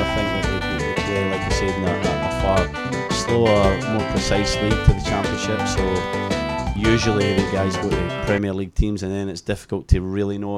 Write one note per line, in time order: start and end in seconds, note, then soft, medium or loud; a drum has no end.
0.00 0.22 C2 medium
0.00 0.11 C4 medium
0.00 0.46 C4 medium
0.00 0.45 E4 loud
0.08 0.18 G5 medium
0.08 closed hi-hat soft
0.08 low agogo medium
0.08 maracas soft
0.17 maracas medium
0.25 0.42 A1 medium
0.25 0.36 G5 medium
0.25 closed hi-hat soft
0.25 low conga medium
0.35 high conga medium
0.35 low conga soft
0.43 0.67 G1 medium
0.43 0.65 A3 medium
0.43 0.62 B3 medium
0.43 0.60 D4 loud
0.43 0.54 A4 medium
0.43 kick medium
0.43 closed hi-hat medium
0.43 muted conga medium
0.43 low agogo medium
0.43 maracas loud
0.52 maracas soft
0.61 0.82 B3 medium
0.61 0.81 D4 medium
0.61 0.72 G5 medium
0.61 closed hi-hat soft
0.61 low agogo medium
0.70 0.86 D2 medium
0.70 high conga medium
0.70 maracas soft
0.79 0.98 G3 medium
0.79 0.96 B3 medium
0.79 0.90 A4 medium
0.79 closed hi-hat soft
0.79 low conga medium
0.79 maracas loud
0.96 1.05 E1 medium
0.96 1.48 D3 medium
0.96 1.46 A3 medium
0.96 1.07 B3 medium
0.96 1.08 A4 medium
0.96 snare medium
0.96 closed hi-hat medium
0.96 muted conga medium
0.96 low agogo medium
0.96 maracas soft
1.05 high conga medium
1.05 maracas medium
1.16 1.38 G2 medium
1.16 1.26 D4 medium
1.16 1.25 B4 medium
1.16 closed hi-hat medium
1.16 low conga soft
1.33 1.43 G5 medium
1.33 closed hi-hat soft
1.33 low conga medium
1.33 low agogo medium
1.33 maracas soft
1.41 1.59 G1 medium
1.41 high conga medium
1.41 maracas medium
1.50 1.88 G3 medium
1.50 1.87 B3 medium
1.50 1.72 D4 medium
1.50 1.61 A4 medium
1.50 kick medium
1.50 closed hi-hat medium
1.50 muted conga medium
1.50 low conga soft
1.50 low agogo medium
1.59 1.74 E1 medium
1.59 maracas soft
1.68 1.78 G5 medium
1.68 closed hi-hat soft
1.68 maracas medium
1.78 high conga medium
1.86 2.05 G2 medium
1.86 2.06 E3 medium
1.86 2.04 G3 medium
1.86 1.97 B3 medium
1.86 1.96 A4 medium
1.86 closed hi-hat medium
1.86 low conga loud
1.86 low agogo medium
1.94 low conga soft
1.94 maracas soft
2.03 2.27 D2 medium
2.03 2.57 B3 medium
2.03 2.26 B3 medium
2.03 2.56 E4 loud
2.03 2.15 A4 medium
2.03 snare medium
2.03 closed hi-hat medium
2.03 muted conga medium
2.03 maracas medium
2.14 high conga medium
2.14 low conga soft
2.22 2.32 A5 medium
2.22 closed hi-hat soft
2.22 low agogo medium
2.31 2.46 B1 medium
2.31 maracas medium
2.40 2.50 G5 medium
2.40 kick medium
2.40 closed hi-hat soft
2.40 low conga medium
2.49 2.57 G1 medium
2.49 high conga medium
2.56 2.73 D2 medium
2.56 2.65 A3 medium
2.56 2.78 A3 medium
2.56 2.65 D4 medium
2.56 2.67 A4 loud
2.56 kick medium
2.56 closed hi-hat soft
2.56 muted conga loud
2.56 low agogo medium
2.56 maracas medium
2.66 maracas soft
2.74 2.93 B3 medium
2.74 2.91 D4 medium
2.74 closed hi-hat soft
2.74 low agogo medium
2.84 3.00 C3 medium
2.84 high conga medium
2.84 maracas soft
2.92 3.10 G3 medium
2.92 3.09 B3 medium
2.92 3.03 A4 medium
2.92 closed hi-hat medium
2.92 low conga medium
2.92 maracas loud
3.02 maracas soft
3.09 3.19 A1 medium
3.09 3.27 F#3 medium
3.09 3.27 A3 medium
3.09 3.21 B3 medium
3.09 3.21 A4 medium
3.09 snare medium
3.09 closed hi-hat medium
3.09 muted conga medium
3.09 low agogo medium
3.19 high conga medium
3.19 maracas medium
3.27 3.44 F#2 loud
3.27 3.37 G3 medium
3.27 3.39 A3 medium
3.27 3.36 B3 medium
3.27 3.39 D5 medium
3.27 closed hi-hat medium
3.27 low conga soft
3.46 3.83 G3 medium
3.46 3.83 C4 medium
3.46 3.57 C4 medium
3.46 3.57 F#5 medium
3.46 closed hi-hat medium
3.46 low conga medium
3.46 low agogo medium
3.46 maracas soft
3.56 3.63 D2 medium
3.56 high conga medium
3.56 maracas medium
3.63 3.72 C2 medium
3.63 3.84 E4 medium
3.63 3.74 G4 medium
3.63 kick medium
3.63 closed hi-hat medium
3.63 muted conga medium
3.63 low conga soft
3.63 low agogo medium
3.73 3.89 C3 medium
3.73 maracas soft
3.81 3.98 B3 medium
3.81 3.99 D4 medium
3.81 3.92 E5 medium
3.81 closed hi-hat medium
3.81 maracas medium
3.91 high conga medium
3.99 4.18 C4 medium
3.99 4.10 C4 medium
3.99 4.19 E4 medium
3.99 4.10 G4 medium
3.99 closed hi-hat medium
3.99 low conga loud
3.99 low agogo medium
4.08 4.25 C2 medium
4.08 low conga soft
4.08 maracas soft
4.16 4.70 G3 medium
4.16 4.38 C4 medium
4.16 4.70 C4 loud
4.16 4.27 G4 medium
4.16 snare medium
4.16 closed hi-hat medium
4.16 muted conga medium
4.16 maracas medium
4.27 4.49 C2 medium
4.27 high conga medium
4.27 low conga soft
4.35 4.45 G5 medium
4.35 closed hi-hat soft
4.35 low conga soft
4.35 low agogo medium
4.44 maracas medium
4.53 4.68 A1 medium
4.53 4.63 E5 medium
4.53 closed hi-hat medium
4.53 low conga medium
4.63 high conga medium
4.70 4.94 G1 medium
4.70 4.92 A3 medium
4.70 4.87 B3 medium
4.70 4.87 D4 loud
4.70 4.81 A4 loud
4.70 kick medium
4.70 closed hi-hat medium
4.70 muted conga medium
4.70 low agogo medium
4.70 maracas medium
4.80 maracas soft
4.88 4.99 G5 medium
4.88 closed hi-hat medium
4.88 low agogo medium
4.98 5.13 D2 medium
4.98 high conga medium
4.98 maracas soft
5.05 5.26 C4 medium
5.05 5.25 E4 medium
5.05 5.17 A4 medium
5.05 closed hi-hat medium
5.05 low conga medium
5.05 maracas loud
5.24 5.32 E1 medium
5.24 5.78 B3 medium
5.24 5.35 B3 loud
5.24 5.78 D4 medium
5.24 5.35 A4 medium
5.24 snare medium
5.24 closed hi-hat medium
5.24 muted conga medium
5.24 low agogo medium
5.24 maracas soft
5.33 high conga medium
5.33 maracas medium
5.41 5.66 G2 medium
5.41 5.53 D4 medium
5.41 5.53 B4 medium
5.41 closed hi-hat soft
5.41 low conga soft
5.59 5.71 B3 medium
5.59 5.70 G5 medium
5.59 closed hi-hat soft
5.59 low conga loud
5.59 low agogo medium
5.59 maracas soft
5.68 5.88 G1 medium
5.68 high conga medium
5.68 maracas medium
5.77 6.31 G3 medium
5.77 6.30 B3 medium
5.77 5.99 D4 medium
5.77 5.88 A4 medium
5.77 kick medium
5.77 closed hi-hat medium
5.77 muted conga medium
5.77 low conga soft
5.77 low agogo medium
5.87 6.02 E1 medium
5.87 maracas soft
5.95 6.06 G5 medium
5.95 closed hi-hat soft
5.95 maracas medium
6.04 high conga medium
6.13 6.33 G2 medium
6.13 6.25 B3 medium
6.13 6.23 A4 medium
6.13 closed hi-hat soft
6.13 low conga loud
6.13 low agogo medium
6.22 low conga soft
6.22 maracas soft
6.30 6.54 D2 medium
6.30 6.65 B3 medium
6.30 6.53 B3 medium
6.30 6.64 E4 medium
6.30 6.41 A4 medium
6.30 snare medium
6.30 closed hi-hat medium
6.30 muted conga medium
6.30 maracas medium
6.41 high conga medium
6.41 low conga soft
6.49 6.59 A5 medium
6.49 closed hi-hat soft
6.49 low conga soft
6.49 low agogo medium
6.58 6.73 B1 medium
6.58 maracas medium
6.67 6.77 G5 medium
6.67 kick medium
6.67 closed hi-hat soft
6.67 low conga medium
6.76 6.83 A1 medium
6.76 high conga medium
6.84 7.00 D2 medium
6.84 7.01 A3 medium
6.84 7.01 D4 loud
6.84 6.95 A4 medium
6.84 muted steel-string acoustic guitar stroke medium
6.84 kick medium
6.84 closed hi-hat medium
6.84 muted conga medium
6.84 low agogo medium
6.84 maracas medium
7.02 7.19 B3 medium
7.02 7.19 D4 medium
7.02 7.13 F#5 medium
7.02 closed hi-hat soft
7.02 low agogo medium
7.02 maracas soft
7.11 7.27 C3 medium
7.11 high conga medium
7.11 maracas soft
7.20 7.39 A3 medium
7.20 7.41 C4 medium
7.20 7.31 A4 medium
7.20 closed hi-hat soft
7.20 low conga medium
7.20 maracas loud
7.30 maracas soft
7.38 7.46 A1 medium
7.38 7.56 F#3 medium
7.38 7.49 B3 medium
7.38 7.58 B3 medium
7.38 7.49 A4 medium
7.38 snare medium
7.38 closed hi-hat medium
7.38 muted conga medium
7.38 low conga soft
7.38 low agogo medium
7.47 high conga medium
7.47 maracas medium
7.56 7.72 F#2 loud
7.56 7.73 F#3 medium
7.56 7.73 A3 medium
7.56 7.67 D4 medium
7.56 muted clean electric guitar stroke medium
7.56 closed hi-hat medium
7.56 maracas soft
7.73 7.81 F#3 medium
7.73 7.82 A3 medium
7.73 7.85 C4 medium
7.73 7.84 F#5 medium
7.73 closed hi-hat medium
7.73 low conga medium
7.73 low agogo medium
7.82 7.90 G2 medium
7.82 high conga medium
7.82 maracas medium
7.91 7.99 C2 loud
7.91 8.38 E3 medium
7.91 8.38 G3 medium
7.91 8.13 E4 medium
7.91 8.02 G4 medium
7.91 kick medium
7.91 closed hi-hat medium
7.91 muted conga medium
7.91 low agogo medium
8.01 8.16 C3 medium
8.09 8.20 E5 medium
8.09 closed hi-hat medium
8.18 high conga medium
8.27 8.38 C4 medium
8.27 8.38 G4 medium
8.27 closed hi-hat medium
8.27 low conga medium
8.27 low agogo medium
8.27 maracas soft